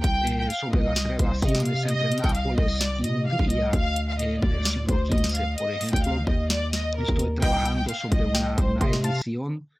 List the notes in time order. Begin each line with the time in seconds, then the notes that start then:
0.04 C2 G5, kick, closed hi-hat
0.27 closed hi-hat
0.39 G5
0.50 F5, closed hi-hat
0.73 C2 D#5, kick
0.96 snare, closed hi-hat
1.19 C2 C5, kick, closed hi-hat
1.42 C3 D#5, kick, closed hi-hat
1.49 closed hi-hat
1.55 snare, closed hi-hat
1.60 closed hi-hat
1.65 F5, closed hi-hat
1.88 D#5, closed hi-hat
2.12 closed hi-hat
2.18 closed hi-hat
2.24 C2 G5, kick, closed hi-hat
2.29 closed hi-hat
2.35 F5, closed hi-hat
2.58 C2 D#5, kick
2.81 D5, snare, closed hi-hat
3.04 C3 D#5, closed hi-hat
3.27 F5
3.39 C2, kick
3.50 D#5, closed hi-hat
3.73 D2 F5, kick, closed hi-hat
3.96 closed hi-hat
4.09 F5
4.19 D#5, closed hi-hat
4.42 D2 D5, kick
4.65 snare, closed hi-hat
4.89 D2 C5, kick, closed hi-hat
5.12 D2 D#5, kick, closed hi-hat
5.18 closed hi-hat
5.24 snare, closed hi-hat
5.29 closed hi-hat
5.35 F5, closed hi-hat
5.58 D#5, closed hi-hat
5.81 closed hi-hat, open hi-hat
5.89 closed hi-hat
5.93 D2 G5, kick, closed hi-hat
6.04 F5, closed hi-hat
6.27 D#2 D#5, kick
6.50 D5, snare, closed hi-hat
6.73 D#5, snare, closed hi-hat
6.96 A#4
7.09 D#2, kick
7.19 closed hi-hat
7.42 C2 D#5 G5, kick, closed hi-hat, crash
7.66 closed hi-hat
7.78 G5
7.89 F5, closed hi-hat
8.12 C2 D#5, kick, closed hi-hat
8.34 G5, snare, closed hi-hat
8.58 C2 C5, kick, closed hi-hat
8.81 C3 D#5 C6, kick, closed hi-hat
8.93 snare
9.04 F5 A5, closed hi-hat